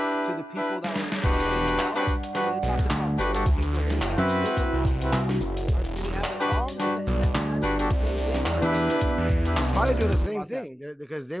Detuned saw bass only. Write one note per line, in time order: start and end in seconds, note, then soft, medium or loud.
1.24 1.77 E1 loud
2.63 2.89 B1 loud
3.18 3.44 G1 loud
3.46 4.00 D2 loud
4.02 4.15 F#1 loud
4.73 5.11 C2 loud
5.40 5.66 F#1 loud
5.68 6.22 E1 loud
7.07 7.33 B1 loud
7.63 7.89 G1 loud
7.91 8.44 C2 loud
8.46 8.60 E2 loud
9.18 9.55 E2 loud
9.57 9.83 C2 loud
9.85 9.99 C2 loud
10.01 10.11 E2 loud
10.13 10.27 E1 loud